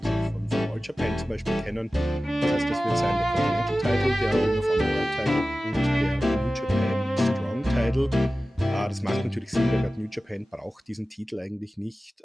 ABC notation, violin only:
X:1
M:4/4
L:1/8
Q:"Swing" 1/4=126
K:Cmix
V:1 name="Violin"
z8 | z D2 F4 A | G2 A A G2 E2 | D2 C6- |
C2 z6 | z8 |]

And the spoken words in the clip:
es auch von, von All Japan zum Beispiel kennen. Das heißt, das wird sein der Continental-Title, der Ring of Honor World-Title und der New Japan Strong-Title. Äh, das macht natürlich Sinn, weil gerade New Japan braucht diesen Titel eigentlich nicht.